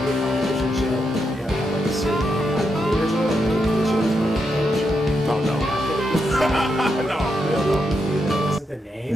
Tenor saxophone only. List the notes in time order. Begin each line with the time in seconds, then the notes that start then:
Already playing: G3
2.06 F4
2.22 G4
2.41 D4
2.58 G3
2.75 F4
2.95 G4
3.15 C4
3.31 G3
3.49 F4
3.67 G4
3.85 C4
4.02 G3
4.19 F#3
5.62 D5
5.99 C5
6.16 B4
6.34 C5
6.51 B4
6.69 A4
6.87 F#4
7.06 A4
7.25 G4
7.40 F#4
7.57 G4
8.30 D5